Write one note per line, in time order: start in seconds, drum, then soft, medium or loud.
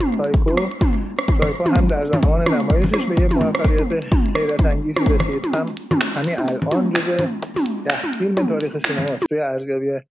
0.01 closed hi-hat soft
0.01 high tom medium
0.24 closed hi-hat soft
0.34 kick loud
0.34 closed hi-hat medium
0.48 high tom soft
0.57 cross-stick medium
0.71 closed hi-hat soft
0.81 kick loud
0.81 closed hi-hat medium
0.81 high tom medium
1.19 cross-stick medium
1.28 kick loud
1.28 closed hi-hat medium
1.28 high tom soft
1.42 cross-stick medium
1.42 low conga medium
1.66 closed hi-hat soft
1.66 high tom medium
1.76 kick loud
1.76 closed hi-hat medium
1.89 closed hi-hat soft
2.13 closed hi-hat soft
2.13 high tom soft
2.13 low conga medium
2.23 kick loud
2.23 closed hi-hat medium
2.46 cross-stick medium
2.46 high tom medium
2.60 closed hi-hat soft
2.70 kick loud
2.70 closed hi-hat medium
2.84 low conga medium
2.94 cross-stick medium
2.94 high tom soft
3.17 kick loud
3.17 closed hi-hat medium
3.31 high tom medium
3.41 low conga medium
3.55 cross-stick medium
3.55 closed hi-hat soft
3.64 kick loud
3.64 closed hi-hat medium
3.78 closed hi-hat soft
3.78 high tom soft
4.02 closed hi-hat soft
4.12 kick loud
4.12 closed hi-hat medium
4.12 high tom medium
4.26 closed hi-hat soft
4.35 cross-stick medium
4.49 closed hi-hat soft
4.59 kick loud
4.59 closed hi-hat medium
4.59 high tom soft
4.97 cross-stick medium
4.97 high tom medium
5.06 kick loud
5.06 closed hi-hat medium
5.20 cross-stick medium
5.20 closed hi-hat soft
5.20 low conga medium
5.44 closed hi-hat soft
5.44 high tom soft
5.53 kick loud
5.53 closed hi-hat medium
5.53 high tom soft
5.67 closed hi-hat soft
5.77 closed hi-hat medium
5.91 high tom medium
5.91 low conga medium
6.01 finger snap loud
6.01 kick loud
6.01 snare loud
6.01 closed hi-hat medium
6.15 snare soft
6.24 snare soft
6.24 closed hi-hat medium
6.38 high tom soft
6.48 kick loud
6.48 closed hi-hat medium
6.62 low conga medium
6.71 closed hi-hat medium
6.71 high tom medium
6.95 finger snap medium
6.95 kick loud
6.95 snare loud
6.95 closed hi-hat medium
7.19 closed hi-hat medium
7.19 high tom soft
7.19 low conga medium
7.42 kick loud
7.42 closed hi-hat medium
7.56 snare soft
7.56 high tom medium
7.66 closed hi-hat medium
7.90 finger snap loud
7.90 kick loud
7.90 snare loud
7.90 closed hi-hat medium
8.04 high tom soft
8.13 closed hi-hat medium
8.37 kick loud
8.37 closed hi-hat medium
8.37 high tom medium
8.61 closed hi-hat medium
8.84 finger snap medium
8.84 kick loud
8.84 snare loud
8.84 closed hi-hat medium
8.84 high tom soft
8.98 low conga medium
9.08 closed hi-hat medium
9.22 high tom medium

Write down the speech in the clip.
سایکو سایکو هم در زمان نمایشش به یه موفقیت حیرت انگیزی رسید. هم همین الان جزو ده فیلم تاریخ سینما است توی ارزیابی